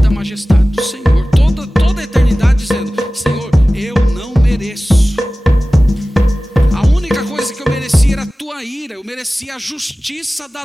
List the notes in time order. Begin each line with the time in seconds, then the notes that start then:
0.10 high conga
0.50 kick, high conga
0.78 cross-stick
1.06 kick, cross-stick, low conga
1.33 kick, low conga, shaker
1.48 high conga, shaker
1.61 shaker
1.76 kick, cross-stick, high conga, shaker
1.88 shaker
2.03 shaker
2.16 kick, cross-stick, low conga
2.31 high conga, shaker
2.43 kick, shaker
2.58 shaker
2.70 cross-stick, high conga
2.86 shaker
2.98 cross-stick, shaker
3.13 shaker
3.26 cross-stick, low conga
3.41 shaker
3.53 kick, low conga, shaker
3.68 high conga, shaker
3.81 shaker
3.96 kick, cross-stick, high conga, shaker
4.08 shaker
4.23 shaker
4.36 kick, low conga
4.51 high conga, shaker
4.63 shaker
4.78 shaker
4.90 kick, high conga
5.06 shaker
5.18 cross-stick, shaker
5.34 shaker
5.46 kick, cross-stick, low conga
5.61 shaker
5.73 kick, low conga, shaker
5.89 high conga, shaker
6.01 shaker
6.16 kick, cross-stick, high conga, shaker
6.29 shaker
6.44 shaker
6.56 kick, cross-stick, low conga
6.71 high conga, shaker
6.83 kick, shaker
6.99 shaker
7.11 cross-stick, high conga
7.26 shaker
7.39 cross-stick, shaker
7.54 shaker
7.66 cross-stick, low conga
7.81 shaker
7.93 kick, low conga, shaker
8.09 high conga, shaker
8.21 shaker